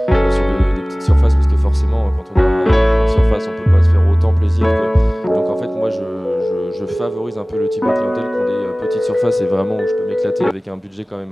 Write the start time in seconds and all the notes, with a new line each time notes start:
0.08 F#1 F#3 C#4
0.15 A4
0.60 F#1
1.08 C#2
2.35 F#1 F#3 C#4 F#4
2.66 A1 A3 E4
2.73 C#5
3.18 A1
3.66 E2
4.61 A3 E4 C#5
4.95 A1
5.24 F#3 C#4 D#5
5.31 A4
5.76 C#5
6.24 B4
6.40 A4
6.89 G#4
7.53 A4
7.82 B3 F#4 C#5
7.89 D#5
8.34 B4
8.82 A4
8.98 B4
9.14 B4
9.79 A4
10.11 B4
10.40 F#3 C#4
10.47 A4